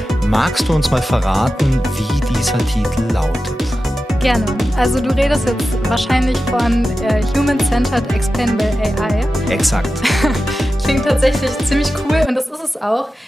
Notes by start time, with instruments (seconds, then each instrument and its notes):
0.10 synth stab B3 F#4 B4, synth arpeggio sound B4, analog synth pad B4 D5 F#5 D6, kick, closed hi-hat
0.22 synth arpeggio sound B4, closed hi-hat
0.34 analog synth bass F#1, synth arpeggio sound F#5, cross-stick, open hi-hat, percussion blips
0.47 synth stab B3 F#4 B4, synth arpeggio sound B4, closed hi-hat
0.60 synth arpeggio sound B5, kick, cross-stick, snare, closed hi-hat
0.72 synth arpeggio sound B4, closed hi-hat, percussion blips
0.84 analog synth bass E1, synth arpeggio sound B4, open hi-hat
0.97 synth arpeggio sound F#5, cross-stick, closed hi-hat
1.10 synth arpeggio sound B5, kick, closed hi-hat, percussion blips
1.22 synth arpeggio sound B5, cross-stick, closed hi-hat
1.34 analog synth bass F#1, synth arpeggio sound B4, open hi-hat
1.47 synth arpeggio sound C#5, closed hi-hat, percussion blips
1.59 synth arpeggio sound B4, kick, cross-stick, snare, closed hi-hat
1.72 synth arpeggio sound B4, closed hi-hat
1.84 analog synth bass F#1, synth stab B3 F#4 B4, synth arpeggio sound F#5, cross-stick, open hi-hat, percussion blips
1.97 synth arpeggio sound B4, closed hi-hat
2.10 synth stab B3 F#4 B4, synth arpeggio sound B5, kick, closed hi-hat
2.22 synth arpeggio sound B4, cross-stick, open hi-hat, percussion blips
2.35 analog synth bass F#1, synth arpeggio sound B4, snare, open hi-hat
2.47 synth stab B3 F#4 B4, synth arpeggio sound F#5, cross-stick, closed hi-hat
2.60 synth arpeggio sound B5, kick, snare, closed hi-hat, percussion blips
2.72 synth arpeggio sound B5, closed hi-hat
2.85 analog synth bass E1, synth arpeggio sound B4, cross-stick, open hi-hat
2.97 synth arpeggio sound C#5, closed hi-hat, percussion blips
3.10 synth arpeggio sound B4, kick, cross-stick, closed hi-hat
3.22 synth arpeggio sound B4, closed hi-hat
3.34 analog synth bass F#1, synth stab B3 F#4 B4, synth arpeggio sound F#4, open hi-hat, percussion blips
3.47 synth arpeggio sound F#4, cross-stick, closed hi-hat
3.60 synth arpeggio sound B4, kick, snare, closed hi-hat
3.72 synth arpeggio sound D6, cross-stick, closed hi-hat, percussion blips
3.85 analog synth bass C#2, synth arpeggio sound B4, open hi-hat
3.97 synth arpeggio sound D5, closed hi-hat
4.09 supersaw synth C#3 C#4, synth stab F#3 C#4 F#4, synth arpeggio sound F#4, analog synth pad A4 C#5 C#6, kick, closed hi-hat
4.22 supersaw synth F#3, synth arpeggio sound F#4, cross-stick, closed hi-hat, percussion blips
4.34 analog synth bass F#1, supersaw synth F#3, synth arpeggio sound C#5, open hi-hat
4.47 supersaw synth C#3 C#4, synth stab F#3 C#4 F#4, synth arpeggio sound F#4, closed hi-hat
4.59 supersaw synth F#3, synth arpeggio sound F#5, kick, cross-stick, snare, closed hi-hat, percussion blips
4.72 synth arpeggio sound F#4, closed hi-hat
4.84 analog synth bass E1, supersaw synth F#3, synth arpeggio sound F#4, cross-stick, open hi-hat
4.97 supersaw synth A2 A3, synth arpeggio sound C#5, closed hi-hat, percussion blips
5.09 synth arpeggio sound F#5, kick, closed hi-hat
5.22 synth arpeggio sound F#5, cross-stick, closed hi-hat
5.34 analog synth bass F#1, synth arpeggio sound F#4, open hi-hat, percussion blips
5.47 synth arpeggio sound F#4, cross-stick, closed hi-hat
5.59 synth arpeggio sound F#4, kick, snare, closed hi-hat
5.72 synth arpeggio sound F#4, closed hi-hat, percussion blips
5.84 analog synth bass F#1, synth stab F#3 C#4 F#4, synth arpeggio sound C#5, cross-stick, open hi-hat
5.97 synth arpeggio sound F#4, closed hi-hat
6.09 supersaw synth F#3 F#4, synth stab F#3 C#4 F#4, synth arpeggio sound F#5, kick, cross-stick, closed hi-hat, percussion blips
6.22 supersaw synth F#3, synth arpeggio sound F#4, closed hi-hat
6.34 analog synth bass F#1, supersaw synth F#3, synth arpeggio sound F#4, snare, open hi-hat
6.47 synth stab F#3 C#4 F#4, supersaw synth F#3 F#4, synth arpeggio sound C#5, cross-stick, closed hi-hat, percussion blips
6.59 supersaw synth F#3, synth arpeggio sound F#5, kick, snare, closed hi-hat
6.72 synth arpeggio sound F#5, cross-stick, closed hi-hat
6.84 analog synth bass E1, supersaw synth F#3, synth arpeggio sound F#4, open hi-hat, percussion blips
6.97 supersaw synth C#3 C#4, synth arpeggio sound F#4, closed hi-hat
7.09 synth arpeggio sound F#4, kick, cross-stick, closed hi-hat
7.22 synth arpeggio sound F#4, closed hi-hat, percussion blips
7.34 analog synth bass F#1, synth arpeggio sound C#5, cross-stick, open hi-hat
7.47 synth arpeggio sound F#4, closed hi-hat
7.59 synth stab F#3 C#4 F#4, synth arpeggio sound F#5, kick, snare, closed hi-hat, percussion blips
7.72 synth arpeggio sound F#4, cross-stick, closed hi-hat
7.84 analog synth bass F#1, synth arpeggio sound F#4, open hi-hat
7.97 synth arpeggio sound C#5, cross-stick, closed hi-hat, percussion blips
8.09 supersaw synth G3 G4, synth stab G3 D4 G4, analog synth pad B4 D5 G5 D6, synth arpeggio sound G5, kick, closed hi-hat
8.22 supersaw synth G3, synth arpeggio sound G5, closed hi-hat
8.34 analog synth bass F#1, supersaw synth G3, synth arpeggio sound G4, cross-stick, open hi-hat, percussion blips
8.47 synth stab G3 D4 G4, supersaw synth G3 G4, synth arpeggio sound A4, closed hi-hat
8.59 supersaw synth G3, synth arpeggio sound G4, kick, cross-stick, snare, closed hi-hat
8.72 synth arpeggio sound G4, closed hi-hat, percussion blips
8.84 analog synth bass E1, supersaw synth G3, synth arpeggio sound D5, open hi-hat
8.97 supersaw synth E3 E4, synth arpeggio sound G4, cross-stick, closed hi-hat
9.10 synth arpeggio sound G5, kick, closed hi-hat, percussion blips
9.22 synth arpeggio sound G4, cross-stick, closed hi-hat
9.34 analog synth bass F#1, synth arpeggio sound G4, open hi-hat
9.47 synth arpeggio sound E5, closed hi-hat, percussion blips
9.60 synth arpeggio sound G5, kick, cross-stick, snare, closed hi-hat
9.72 synth arpeggio sound G5, closed hi-hat
9.85 analog synth bass F#1, synth stab G3 D4 G4, synth arpeggio sound G4, cross-stick, open hi-hat, percussion blips
9.97 synth arpeggio sound A4, closed hi-hat
10.10 synth stab G3 D4 G4, supersaw synth G3 G4, synth arpeggio sound G4, kick, closed hi-hat
10.22 supersaw synth G3, synth arpeggio sound G4, cross-stick, closed hi-hat, percussion blips
10.35 analog synth bass F#1, supersaw synth G3, synth arpeggio sound D5, snare, open hi-hat
10.47 synth stab G3 D4 G4, supersaw synth G3 G4, synth arpeggio sound G4, cross-stick, closed hi-hat
10.60 supersaw synth G3, synth arpeggio sound G5, kick, snare, closed hi-hat, percussion blips
10.72 synth arpeggio sound G4, closed hi-hat
10.85 analog synth bass E1, supersaw synth G3, synth arpeggio sound G4, cross-stick, open hi-hat
10.97 supersaw synth D4 D5, synth arpeggio sound E5, closed hi-hat, percussion blips
11.10 synth arpeggio sound G5, kick, cross-stick, closed hi-hat
11.22 synth arpeggio sound G5, closed hi-hat
11.35 analog synth bass F#1, synth stab G3 D4 G4, synth arpeggio sound G4, open hi-hat, percussion blips
11.47 synth arpeggio sound A4, cross-stick, closed hi-hat
11.59 synth arpeggio sound G4, kick, snare, closed hi-hat
11.72 synth arpeggio sound G4, cross-stick, closed hi-hat, percussion blips
11.85 analog synth bass F#1, synth arpeggio sound D5, open hi-hat
11.97 synth arpeggio sound G4, closed hi-hat
12.10 synth stab A3 E4 A4, supersaw synth A3 A4, analog synth pad A4 C#5 E5 C#6, synth arpeggio sound A5, kick, closed hi-hat
12.22 supersaw synth A3, synth arpeggio sound A4, cross-stick, closed hi-hat, percussion blips